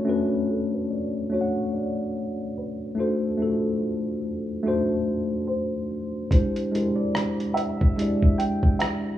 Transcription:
0.00 0.05 A3 medium
0.00 0.06 C#4 medium
0.00 0.07 D4 medium
0.00 0.08 F#4 medium
0.00 1.35 C#5 medium
0.05 0.86 A3 medium
0.05 0.87 C#4 medium
0.05 0.87 D4 medium
0.05 0.88 F#4 medium
0.09 0.89 B4 medium
0.49 0.71 A4 medium
0.73 0.91 B4 medium
0.90 1.33 D5 medium
1.30 2.40 A3 medium
1.30 2.41 D4 medium
1.30 2.42 F#4 medium
1.30 1.71 C#5 medium
1.35 1.41 C#5 soft
1.41 2.46 F#5 medium
1.73 2.59 D5 medium
2.58 2.96 B4 medium
2.95 3.26 A3 medium
2.95 3.26 D4 medium
2.95 3.27 D#4 medium
2.95 3.28 F#4 medium
2.95 3.78 A4 medium
3.00 3.28 C5 medium
3.37 4.19 A3 medium
3.37 4.20 D4 medium
3.37 4.20 D#4 soft
3.37 3.48 F4 soft
3.42 4.22 A4 medium
3.47 4.24 F#4 soft
4.63 5.73 A3 medium
4.63 5.74 D4 medium
4.63 5.75 D#4 medium
4.63 5.75 F#4 medium
4.68 5.76 C5 medium
5.47 6.29 C5 medium
6.31 6.60 G#3 medium
6.31 6.60 D4 medium
6.31 6.61 E4 medium
6.31 6.62 G4 medium
6.31 6.99 C5 medium
6.31 kick loud
6.31 closed hi-hat medium
6.36 6.62 C5 medium
6.56 closed hi-hat soft
6.71 7.53 G#3 medium
6.71 7.53 D4 soft
6.71 7.54 E4 medium
6.71 7.55 G4 medium
6.71 closed hi-hat medium
6.76 7.55 A#4 medium
6.96 7.58 D5 medium
7.15 cross-stick medium
7.15 closed hi-hat medium
7.40 closed hi-hat soft
7.54 8.41 E5 loud
7.54 closed hi-hat medium
7.81 kick medium
7.97 9.07 G#3 medium
7.97 9.08 D4 medium
7.97 9.08 E4 medium
7.97 9.09 G4 medium
7.97 closed hi-hat medium
8.02 9.10 D5 medium
8.23 kick medium
8.38 8.78 G5 medium
8.38 closed hi-hat medium
8.63 kick medium
8.79 8.89 E5 medium
8.79 cross-stick loud
8.79 closed hi-hat medium

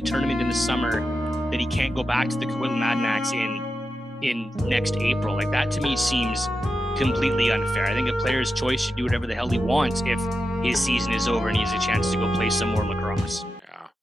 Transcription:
0.00 0.88 B1 medium
0.00 2.10 A#3 medium
0.00 2.08 B3 medium
0.00 2.12 D#4 medium
0.00 2.17 C#5 medium
0.10 0.95 F4 loud
0.10 closed hi-hat medium
0.51 closed hi-hat medium
0.92 1.70 D#2 medium
0.92 1.74 D#4 medium
0.92 cross-stick medium
0.92 closed hi-hat medium
1.33 closed hi-hat soft
1.73 2.10 A#1 medium
1.73 kick medium
1.73 closed hi-hat soft
2.11 4.53 B2 medium
2.11 4.55 A#3 medium
2.16 4.15 C#4 loud
2.16 4.57 D#4 medium
2.21 4.58 C#5 medium
4.55 6.98 G#3 medium
4.55 7.00 F#4 medium
4.55 kick loud
4.55 closed hi-hat medium
4.59 5.78 G#1 medium
4.59 5.85 D#4 medium
4.59 7.01 A#4 medium
4.65 7.03 B4 medium
5.00 closed hi-hat medium
5.41 closed hi-hat medium
5.81 6.60 B1 medium
5.81 6.67 F#4 medium
5.81 cross-stick medium
5.81 closed hi-hat medium
6.23 closed hi-hat soft
6.63 7.00 F#1 medium
6.63 7.08 G#4 medium
6.63 kick medium
6.63 closed hi-hat soft
7.01 9.05 G#1 medium
7.01 9.44 G#3 medium
7.01 9.45 F#4 medium
7.01 kick loud
7.01 closed hi-hat medium
7.06 9.09 A#4 loud
7.06 9.47 A#4 medium
7.11 9.48 C#5 medium
7.45 closed hi-hat soft
7.86 closed hi-hat medium
8.27 cross-stick medium
8.27 closed hi-hat medium
8.69 closed hi-hat soft
9.08 9.46 F1 medium
9.08 kick medium
9.08 closed hi-hat soft
9.46 11.88 F#3 medium
9.46 11.90 F5 medium
9.46 kick medium
9.50 10.68 F#1 medium
9.50 10.76 A#3 medium
9.50 11.91 G#4 medium
9.50 closed hi-hat medium
9.55 11.93 A#4 medium
9.91 closed hi-hat medium
10.32 closed hi-hat medium
10.72 11.54 A#1 medium
10.72 11.37 C#4 medium
10.72 cross-stick medium
10.72 closed hi-hat medium
11.13 closed hi-hat soft
11.36 11.58 F4 medium
11.53 11.90 F1 medium
11.53 11.99 F#4 medium
11.53 kick medium
11.53 closed hi-hat soft
11.93 13.13 F#1 medium
11.93 13.16 F#3 medium
11.93 13.17 F4 medium
11.93 13.17 G#4 medium
11.93 kick loud
11.93 closed hi-hat medium
11.97 13.59 G#4 loud
11.97 12.02 B4 medium
12.04 13.22 C#5 medium
12.35 closed hi-hat medium
12.76 kick medium
12.76 closed hi-hat medium
13.17 kick medium
13.17 snare medium

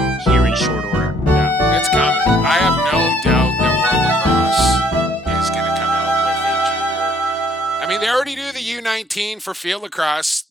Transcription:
0.00 0.16 G5 loud
0.18 0.22 F#5 medium
0.26 0.40 B1 medium
0.26 0.40 B1 loud
0.26 0.40 B2 loud
0.26 0.40 E3 medium
0.26 0.40 G3 medium
0.26 0.40 B3 medium
0.26 0.40 E4 medium
0.26 0.40 G4 medium
0.26 0.40 B4 medium
0.26 0.52 E5 loud
0.51 0.59 D5 medium
0.59 0.74 B1 medium
0.59 0.74 B2 medium
0.59 0.73 D#3 soft
0.59 0.73 F#3 soft
0.59 0.74 B3 soft
0.59 0.74 D#4 medium
0.59 0.74 F#4 medium
0.59 0.74 F#4 soft
0.59 0.74 B4 medium
0.59 1.06 D#5 medium
0.92 1.07 F#1 medium
0.92 1.07 F#2 medium
0.92 1.06 D#3 soft
0.92 1.07 F#3 soft
0.92 1.07 B3 soft
0.92 1.07 D#4 medium
0.92 1.07 F#4 soft
0.92 1.07 F#4 medium
0.92 1.07 B4 medium
1.14 1.18 B1 medium
1.14 1.17 B1 medium
1.14 1.21 C2 medium
1.18 1.22 C2 medium
1.18 1.25 C#2 medium
1.22 1.26 C#2 medium
1.22 1.40 D2 loud
1.22 1.40 D4 medium
1.22 1.40 F#4 medium
1.22 1.40 A4 medium
1.26 1.40 D2 medium
1.26 1.40 D3 medium
1.26 1.40 F#3 medium
1.26 1.40 A3 medium
1.26 1.41 F#4 medium
1.26 2.28 F#5 loud
1.59 1.74 A1 medium
1.59 1.74 A2 medium
1.59 1.73 D3 soft
1.59 1.73 F#3 soft
1.59 1.74 A3 soft
1.59 1.73 D4 medium
1.59 1.73 F#4 soft
1.59 1.74 F#4 medium
1.59 1.73 A4 medium
1.59 1.85 D5 medium
1.85 1.93 F#5 medium
1.92 2.07 D2 medium
1.92 2.07 D3 medium
1.92 2.07 F#3 soft
1.92 2.07 A3 soft
1.92 2.07 D4 medium
1.92 2.07 F#4 medium
1.92 2.07 F#4 soft
1.92 2.07 A4 medium
1.92 2.16 E5 medium
2.20 2.23 G5 loud
2.25 2.40 A1 loud
2.25 2.40 A1 medium
2.25 2.40 A2 medium
2.25 2.40 C3 medium
2.25 2.40 A3 medium
2.25 2.40 B3 medium
2.25 2.40 C4 medium
2.25 2.40 E4 medium
2.25 2.40 A4 medium
2.25 2.35 F#5 loud
2.25 2.92 B5 loud
2.44 2.74 E5 loud
2.59 2.73 E1 medium
2.59 2.74 E1 medium
2.59 2.74 E2 medium
2.59 2.73 C3 soft
2.59 2.74 A3 soft
2.59 2.73 B3 medium
2.59 2.74 B3 soft
2.59 2.73 C4 medium
2.59 2.74 E4 medium
2.59 2.73 A4 medium
2.77 3.08 D5 medium
2.91 3.06 A1 medium
2.91 3.06 A2 medium
2.91 3.06 C3 soft
2.91 3.06 A3 soft
2.91 3.06 B3 medium
2.91 3.06 B3 soft
2.91 3.06 C4 medium
2.91 3.06 E4 medium
2.91 3.06 A4 medium
2.91 3.23 A5 loud
3.25 3.39 B1 loud
3.25 3.40 B1 loud
3.25 3.40 B2 loud
3.25 3.40 D#3 medium
3.25 3.40 A3 medium
3.25 3.39 B3 medium
3.25 3.40 B3 medium
3.25 3.40 D#4 medium
3.25 3.40 F#4 medium
3.25 3.40 A4 loud
3.25 4.26 A5 loud
3.58 3.73 F#1 medium
3.58 3.73 F#2 medium
3.58 3.73 D#3 soft
3.58 3.73 A3 soft
3.58 3.73 B3 medium
3.58 3.73 B3 soft
3.58 3.73 D#4 medium
3.58 3.74 F#4 medium
3.58 3.73 A4 medium
3.58 3.85 D#5 medium
3.84 4.10 F#5 loud
3.91 4.06 B1 medium
3.91 4.06 B2 medium
3.91 4.06 D#3 medium
3.91 4.06 A3 soft
3.91 4.06 B3 medium
3.91 4.06 B3 soft
3.91 4.06 D#4 soft
3.91 4.06 F#4 medium
3.91 4.06 A4 medium
4.09 5.05 E5 loud
4.24 4.39 E2 loud
4.24 4.39 E2 medium
4.24 4.39 D3 medium
4.24 4.40 E3 medium
4.24 4.40 G3 medium
4.24 4.40 B3 medium
4.24 4.39 D4 medium
4.24 4.39 E4 medium
4.24 4.40 E4 medium
4.24 4.39 G4 medium
4.24 4.91 G5 loud
4.57 4.72 B1 medium
4.57 4.73 B1 medium
4.57 4.72 B2 medium
4.57 4.72 D3 soft
4.57 4.73 G3 soft
4.57 4.73 B3 soft
4.57 4.72 D4 medium
4.57 4.72 E4 medium
4.57 4.73 E4 medium
4.57 4.72 G4 medium
4.91 5.06 E2 medium
4.91 5.06 D3 soft
4.91 5.06 E3 medium
4.91 5.06 G3 soft
4.91 5.06 B3 soft
4.91 5.06 D4 medium
4.91 5.06 E4 medium
4.91 5.06 G4 medium
4.91 5.23 E5 medium
5.25 5.40 E2 medium
5.25 8.71 E2 medium
5.25 8.71 G3 medium
5.25 8.01 D4 medium
5.25 8.71 D4 medium
5.25 8.01 E4 medium
5.25 8.71 E4 medium
5.25 8.01 G4 medium
5.25 8.01 E5 loud
5.25 8.01 G5 medium

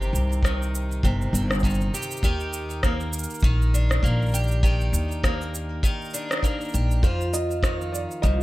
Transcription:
0.00 1.03 C3 medium
0.00 0.44 D#3 medium
0.00 1.33 C4 medium
0.00 1.94 G4 medium
0.00 shaker soft
0.13 0.99 C2 medium
0.13 shaker medium
0.32 shaker soft
0.43 1.64 D#3 medium
0.43 kick loud
0.43 cross-stick medium
0.43 shaker soft
0.62 shaker soft
0.75 shaker medium
0.92 shaker soft
1.03 1.28 G1 medium
1.03 2.31 C3 medium
1.03 kick medium
1.03 shaker soft
1.22 shaker soft
1.33 1.89 G1 medium
1.33 2.31 C4 medium
1.33 shaker medium
1.51 cross-stick medium
1.51 shaker soft
1.54 shaker soft
1.60 kick loud
1.60 shaker soft
1.64 2.23 D#3 medium
1.64 shaker soft
1.70 shaker soft
1.74 shaker soft
1.81 shaker soft
1.94 2.24 G4 medium
1.94 shaker medium
2.02 shaker soft
2.11 shaker soft
2.17 shaker soft
2.23 3.24 D#2 medium
2.23 3.43 D#3 medium
2.23 4.33 G4 medium
2.23 kick loud
2.23 shaker soft
2.40 shaker soft
2.53 shaker medium
2.70 shaker soft
2.83 4.02 A#3 medium
2.83 kick loud
2.83 cross-stick medium
2.83 shaker soft
3.00 shaker soft
3.13 shaker medium
3.19 shaker medium
3.23 shaker soft
3.30 shaker soft
3.34 shaker soft
3.40 3.99 A#1 medium
3.40 kick loud
3.40 shaker soft
3.44 4.63 D#3 medium
3.44 shaker soft
3.62 shaker soft
3.74 6.13 D4 medium
3.74 shaker medium
3.91 cross-stick medium
3.91 shaker soft
4.03 4.89 A#1 medium
4.03 5.23 A#3 medium
4.03 kick medium
4.03 shaker soft
4.22 shaker soft
4.26 shaker soft
4.28 shaker soft
4.31 4.63 G4 medium
4.31 shaker soft
4.34 shaker medium
4.38 shaker soft
4.43 shaker soft
4.47 shaker soft
4.51 shaker soft
4.63 5.83 D#3 medium
4.63 6.73 G4 medium
4.63 kick loud
4.63 shaker soft
4.81 shaker soft
4.93 5.79 D#2 medium
4.93 shaker medium
5.11 shaker soft
5.24 6.43 A#3 medium
5.24 kick loud
5.24 cross-stick medium
5.24 shaker soft
5.41 shaker soft
5.55 shaker medium
5.83 7.63 D#3 medium
5.83 kick loud
5.83 shaker soft
6.01 shaker soft
6.05 shaker soft
6.10 7.11 D4 medium
6.10 shaker soft
6.14 shaker medium
6.31 cross-stick medium
6.31 shaker soft
6.33 cross-stick medium
6.33 cross-stick soft
6.37 cross-stick soft
6.39 cross-stick soft
6.42 7.10 A#3 medium
6.42 kick medium
6.42 cross-stick soft
6.42 shaker soft
6.61 shaker soft
6.65 shaker soft
6.69 shaker soft
6.72 6.98 A#1 medium
6.72 7.04 G4 medium
6.72 shaker soft
6.74 shaker medium
6.91 shaker soft
7.03 8.04 F2 medium
7.03 8.22 F2 medium
7.03 8.43 F4 medium
7.03 7.35 C5 medium
7.03 kick loud
7.03 shaker soft
7.21 shaker soft
7.33 7.95 D#5 medium
7.33 shaker medium
7.51 shaker soft
7.63 8.43 D#3 medium
7.63 kick loud
7.63 cross-stick medium
7.63 shaker soft
7.81 shaker soft
7.92 7.99 D5 medium
7.92 shaker medium
8.11 shaker soft
8.22 8.43 C2 medium
8.22 8.43 F2 medium
8.22 8.43 D#5 loud
8.22 kick medium
8.22 shaker soft

